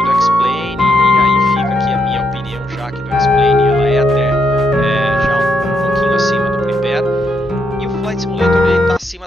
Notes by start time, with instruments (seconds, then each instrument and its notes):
Already playing: harp A#1 G4 A#4 C#5
0.03 harp C#4, clarinet C#6
0.21 harp A#4
0.40 harp G4
0.59 harp A#4
0.78 harp C2, clarinet C6
0.99 harp A#4
1.17 harp E4
1.35 harp A#4
1.56 harp C#5, clarinet G5
1.63 clarinet F5
1.68 clarinet G5
1.76 harp A#4
1.94 harp E4
2.13 harp A#4
2.33 harp C#4
2.52 harp A#4
2.72 harp E4
2.93 harp A#4
3.11 harp C#2, clarinet G5
3.31 harp G#4
3.52 harp F4
3.71 harp G#4, clarinet F5
3.90 harp C#5, clarinet D#5
4.11 harp G#4
4.31 harp F4
4.52 harp G#4
4.72 harp A#1, clarinet C#5
4.94 harp G4
5.15 harp F4
5.38 harp G4
5.62 harp C2, clarinet C#5
5.88 harp G#4
6.12 harp F4
6.36 harp G#4
6.59 harp F4, clarinet C5
6.82 harp G#4
7.05 harp F4
7.27 harp G#4
7.49 harp C2
7.72 harp G4
7.94 harp E4
8.17 harp G4
8.38 harp F1 F2, clarinet A#4
8.68 harp F4